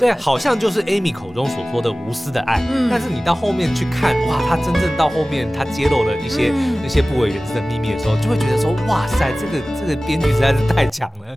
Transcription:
0.35 E3 B3 E4 G#4
1.45 E3 B3 E4 G#4
2.54 E2 E3 B3 E4 G#4
2.91 E3 B3 E4 G#4
3.11 B3 E4 G#4
3.45 B3 E4 G#4
3.65 B1 E3 B3 E4 G#4
4.01 E3 B3 E4 G#4 A4
4.21 B3 E4 G#4
4.39 B4
4.56 B3 E4 G#4
4.75 E2 E3 A3 C#4 A4 C#5
5.10 E3 A3 C#4 A4
5.29 A3 C#4 A4
5.65 A3 C#4 A4
5.83 E2 E3 A3 C#4 A4
6.20 E3 A3 C#4 A4
6.38 A3 C#4 A4
6.75 A3 C#4 A4
6.93 D2 D3 F#3 A3 D4 A4
7.29 F#3 A3 D4 A4
7.48 A3 D4 A4
7.84 A3 D4 A4
8.03 A1 D3 F#3 A3 D4 A4
8.38 F#3 A3 D4 A4
8.56 A3 D4 A4
8.78 B4
8.92 A3 D4 A4
9.10 D2 D3 F#3 A3 D4 A4 C#5
9.46 F#3 A3 D4 A4
9.65 A3 D4 A4
10.01 A3 D4 A4
10.20 A1 D3 F#3 A3 D4 A4
10.57 F#3 A3 D4 A4
10.77 A3 D4 A4

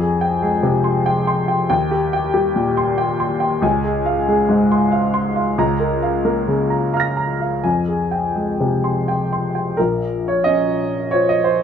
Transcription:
Already playing: F2 G#5
0.00 G#4
0.21 G5
0.42 G#3 G#4
0.63 C3
0.84 C6
1.06 G5
1.27 C6
1.48 G5
1.70 D#2 G5
1.91 G4
2.13 G5
2.34 G3 G4
2.56 A#2
2.77 C6
2.98 G5
3.20 C6
3.40 G5
3.62 C#2 G#5
3.84 G#4
4.06 F5
4.28 G#3 G#4
4.49 G#2
4.72 C6
4.92 F5
5.14 C6
5.36 F5
5.58 C#2 A#5
5.80 A#4
6.02 F5
6.25 A#3 A#4
6.48 C#3
6.70 A#5
6.93 F5 A#5 F6
7.00 A#6
7.17 A#5
7.41 F5
7.64 F2 G#5
7.88 G#4
8.11 G5
8.36 G#3 G#4
8.60 C3
8.84 C6
9.08 G5
9.33 C6
9.55 G5
9.77 A#1 A#4
10.28 C#5
10.44 C#4 D#5
11.11 F4 C5 C#5
11.29 D#5
11.44 C5

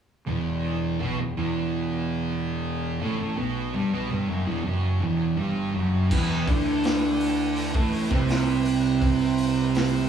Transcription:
0.27 E1 E2 E3
1.00 B1 B2 B3
1.19 E1 E2
1.37 E1 E2 E3
3.01 A1 A2 A3
3.19 A1 A2 A3
3.38 B1 B2 B3
3.74 G1 G2 G3
3.92 B1 B2 B3
4.10 G1 G2 G3
4.28 F#1 F#2 F#3
4.45 E1 E2 E3
4.64 F#1 F#2 F#3
5.01 E1 E2 E3
5.37 G1 G2 G3
5.74 F#1 F#2 F#3
6.11 E1 E2 E3 E4 B4 G5, kick, crash
6.47 D2 D3 D4, kick, open hi-hat
6.83 snare, open hi-hat
7.20 open hi-hat
7.56 open hi-hat
7.74 A1 A2 A3, kick
7.93 open hi-hat
8.10 C2 C3 C4, kick, snare
8.29 snare, open hi-hat
8.65 open hi-hat
9.02 kick, open hi-hat
9.38 open hi-hat
9.75 snare, open hi-hat

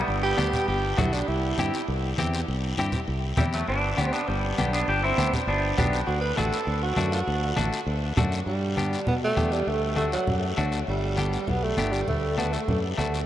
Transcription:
Already playing: G3 B3
0.08 G1, high conga, long guiro
0.23 G4
0.37 D2 B3 D4 G4, high conga, short guiro
0.53 low conga, short guiro
0.68 G1 G4, high conga, long guiro
0.98 B1 B3 D4 E4 F#4, high conga, low conga, short guiro
1.13 D4, short guiro
1.28 C2 E4, high conga, long guiro
1.58 G2 C4 E4 G4, high conga, short guiro
1.74 short guiro
1.88 C2, high conga, long guiro
2.18 E2 C4 E4 G4, high conga, short guiro
2.34 short guiro
2.48 C2, high conga, long guiro
2.77 G2 C4 E4 G4, high conga, short guiro
2.92 low conga, short guiro
3.08 C2, high conga, long guiro
3.37 E2 E3 G3 C4 E4 G4, high conga, low conga, short guiro
3.53 F#3 A3, short guiro
3.67 G1 B3 D4, high conga, long guiro
3.97 D2 B3 D4 G4, high conga, short guiro
4.13 B3 D4, short guiro
4.28 G1 G3 B3, high conga, long guiro
4.58 B1 B3 D4 G4, high conga, short guiro
4.73 B3 D4, short guiro
4.88 G1 D4 G4, high conga, long guiro
5.03 C4 E4
5.18 D2 B3 D4 G4, high conga, short guiro
5.33 low conga, short guiro
5.47 G1 B3 D4, high conga, long guiro
5.77 B1 B3 D4 G4, high conga, low conga, short guiro
5.93 short guiro
6.07 D2 F#4, high conga, long guiro
6.21 B4
6.37 A1 A3 D4 F#4 A4, high conga, short guiro
6.53 short guiro
6.67 D2, high conga, long guiro
6.83 F#4
6.96 F#2 A3 D4 F#4, high conga, short guiro
7.12 F#4, short guiro
7.27 D2, high conga, long guiro
7.56 A1 A3 D4 F#4, high conga, short guiro
7.73 short guiro
7.86 D2, high conga, long guiro
8.17 F#2 A3 D4 F#4, high conga, low conga, short guiro
8.32 short guiro
8.46 G2 G3, high conga, long guiro
8.77 B3 D4 G4, high conga, short guiro
8.93 short guiro
9.07 B2 B3, high conga, low conga, long guiro
9.24 A3
9.37 E2 B3 D4 G4, high conga, low conga, short guiro
9.52 G3, short guiro
9.67 D2 A3, high conga, long guiro
9.96 A3 D4 F#4, high conga, short guiro
10.12 F#3, short guiro
10.27 F#2, high conga, low conga, long guiro
10.57 D2 A3 D4 F#4, high conga, short guiro
10.72 short guiro
10.87 G1 G3, high conga, long guiro
11.17 B3 D4 G4, high conga, short guiro
11.33 short guiro
11.47 B1 B3, high conga, low conga, long guiro
11.64 A3
11.77 G1 B3 D4 G4, high conga, short guiro
11.93 G3, short guiro
12.08 D2 A3, high conga, low conga, long guiro
12.38 A3 B3 D4 F#4, high conga, short guiro
12.53 A3, short guiro
12.68 F#2, high conga, low conga, long guiro
12.98 D2 A3 D4 F#4, high conga, short guiro
13.14 short guiro

